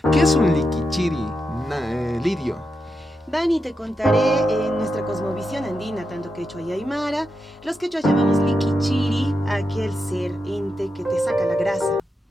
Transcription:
0.04 D#2 D#3 A#3 D#4 G4 A#4
4.04 G#1 G#2 C4 D#4 G#4 C5
8.04 G1 G2 A#3 D4 G4 A#4
11.05 C5
11.30 A#4 D5
11.80 G4 A#4

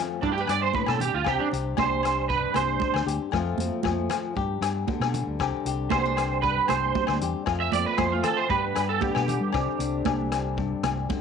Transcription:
Already playing: F2 F3 A3 C4 F4
0.20 G2 G3 B3 D4 E4, kick, muted conga
0.32 G4
0.38 G4 B4
0.47 G2 D4 D5, cross-stick, closed hi-hat, low agogo
0.62 C5
0.73 A2 B4, kick, high conga
0.86 B2 A4, cross-stick, low agogo
1.00 G4, closed hi-hat, muted conga, low conga
1.14 D2 F4
1.24 C2 C3 G3 C4 D4 G4, kick, cross-stick, muted conga, low agogo
1.40 D4
1.52 C2 G4, closed hi-hat, muted conga
1.77 C2 G3 D4 C5, kick, cross-stick, high conga, low agogo
2.03 cross-stick, closed hi-hat, low agogo
2.29 G2 B4, kick, muted conga
2.54 C2 C5, cross-stick, closed hi-hat, high conga, low agogo
2.80 muted nylon-string guitar stroke, kick, high conga
2.94 D2, cross-stick, low agogo
3.06 D2 G4, closed hi-hat, muted conga
3.31 F2 F3 A3 C4 F4, kick, cross-stick, muted conga, low agogo
3.35 F4
3.57 F2 C4, closed hi-hat, muted conga, high conga
3.83 F2 F3 A3, kick, cross-stick, high conga, low agogo
4.10 cross-stick, closed hi-hat, low conga, low agogo
4.35 G2 G3 B3 D4 G4, kick, muted conga
4.61 G2 D4, cross-stick, closed hi-hat, low agogo
4.87 D3, muted nylon-string guitar stroke, kick, high conga
5.00 B2, cross-stick, low agogo
5.14 closed hi-hat, muted conga, low conga
5.27 D2
5.38 C2 C3 C4 G4, kick, cross-stick, muted conga, low agogo
5.65 C2 G4, closed hi-hat, muted conga
5.90 C2 G3 B3 C5, kick, cross-stick, high conga, low agogo
6.05 D4
6.17 cross-stick, closed hi-hat, low agogo
6.42 G2 B4, kick, muted conga
6.68 C2 C5, cross-stick, closed hi-hat, high conga, low agogo
6.95 G3, kick, high conga
7.07 D2, cross-stick, low agogo
7.21 E2 G4, closed hi-hat, muted conga
7.45 F2 A3 F4, kick, cross-stick, muted conga, low agogo
7.60 E5
7.72 F2 C4 D5, closed hi-hat, muted conga, high conga
7.86 B4
7.98 F2 F3 A3 C5, kick, cross-stick, high conga, low agogo
8.12 F4
8.24 A4, cross-stick, closed hi-hat, low conga, low agogo
8.37 C5
8.49 G2 G3 B3 D4 G4 B4, kick, muted conga
8.76 G2 D4, cross-stick, closed hi-hat, low agogo
8.89 A4
9.01 D3 B3 G4, kick, high conga
9.15 B2, cross-stick, low agogo
9.28 closed hi-hat, muted conga, low conga
9.41 G3
9.53 C2 C3 C4 D4, kick, cross-stick, muted conga, low agogo
9.79 C2 D4, closed hi-hat, muted conga
10.05 C2 G3 D4, kick, cross-stick, high conga, low agogo
10.32 cross-stick, closed hi-hat, low agogo
10.57 G2, kick, muted conga
10.83 C2, cross-stick, closed hi-hat, high conga, low agogo
11.09 D3, kick, high conga

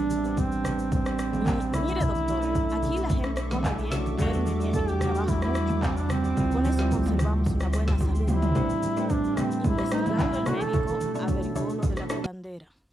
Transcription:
Already playing: A1 G3 B3 C4 D4 G4 D5 A5 B5
0.10 high conga, shaker
0.24 G3 B3 C4 D4, shaker
0.37 C4, kick, shaker
0.52 shaker
0.64 G3 C4 D4 B4, cross-stick, high conga, low conga, shaker
0.79 shaker
0.92 C4, kick, shaker
1.06 cross-stick, shaker
1.19 cross-stick, shaker
1.33 mid tom, high conga, shaker
1.46 kick, clap, shaker
1.61 shaker
1.73 B1 A3 C#4 D4 E4 A4 E5 C#6 D6, cross-stick, low conga, shaker
1.88 high conga, shaker
2.01 kick, low conga, shaker
2.15 high conga, shaker
2.28 high conga, shaker
2.41 A3 C#4 D4 E4, shaker
2.55 kick, shaker
2.70 shaker
2.83 high conga, low conga, shaker
2.97 shaker
3.10 kick, shaker
3.23 cross-stick, shaker
3.37 cross-stick, shaker
3.51 snare, mid tom, high conga, shaker
3.64 kick, clap, shaker
3.79 shaker
3.91 A3 C#4 D4 F#4, snare, low conga, shaker
4.06 high conga, shaker
4.18 E2 G3 A3 D4 F#4 F#5 A5, kick, low conga, shaker
4.33 high conga, shaker
4.46 high conga, shaker
4.60 G3 A3 D4 E4, shaker
4.74 A4, kick, shaker
4.88 G4, shaker
5.00 G3 A3 D4 F#4, cross-stick, high conga, low conga, shaker
5.15 shaker
5.28 E4, kick, shaker
5.42 E4, cross-stick, shaker
5.55 cross-stick, shaker
5.69 mid tom, high conga, shaker
5.82 C4, kick, clap, shaker
5.97 D4, shaker
6.09 C4, cross-stick, low conga, shaker
6.24 high conga, shaker
6.36 D2 F3 G3 C4 E4 E5 G5 C6, kick, low conga, shaker
6.51 high conga, shaker
6.64 high conga, shaker
6.77 F3 G3 C4 E4, snare, shaker
6.92 kick, shaker
7.06 mid tom, shaker
7.19 cross-stick, high conga, low conga, shaker
7.46 kick, shaker
7.60 cross-stick, shaker
7.73 cross-stick, shaker
7.88 kick, snare, high conga, shaker
8.01 kick, high tom, shaker
8.15 shaker
8.27 F3 G3 C4 E4 G4, mid tom, low conga, shaker
8.42 floor tom, high conga, shaker
8.54 A2 G3 A3 B3 C4 D4 G4 B4 C5 D5 A5 B5, kick, low conga, shaker
8.70 high conga, shaker
8.83 high conga, shaker
8.96 A2 G3 A3 C4 D4 G4 B4 C5, shaker
9.10 D4, kick, shaker
9.24 shaker
9.37 A2 G3 A3 B3 C4 D4 E4 G4 B4 C5, cross-stick, high conga, low conga, shaker
9.51 shaker
9.64 E4, kick, shaker
9.78 cross-stick, shaker
9.91 A3 D4 E4 G4 B4 C5, cross-stick, shaker
10.06 mid tom, high conga, shaker
10.19 kick, clap, shaker
10.33 shaker
10.46 B2 A3 B3 C#4 D4 E4 F#4 A4 C#5 E5 C#6, cross-stick, low conga, shaker
10.61 A4, high conga, shaker
10.73 D4 E4 A4 C#5, kick, low conga, shaker
10.88 high conga, shaker
11.01 high conga, shaker
11.14 B2 A3 C#4 D4 E4 A4 C#5, shaker
11.24 F#4, kick, shaker
11.42 shaker
11.55 D4 E4 A4 C#5, high conga, low conga, shaker
11.69 shaker
11.83 kick, shaker
11.96 cross-stick, shaker
12.09 D4 E4 A4 C#5 A5, cross-stick, shaker

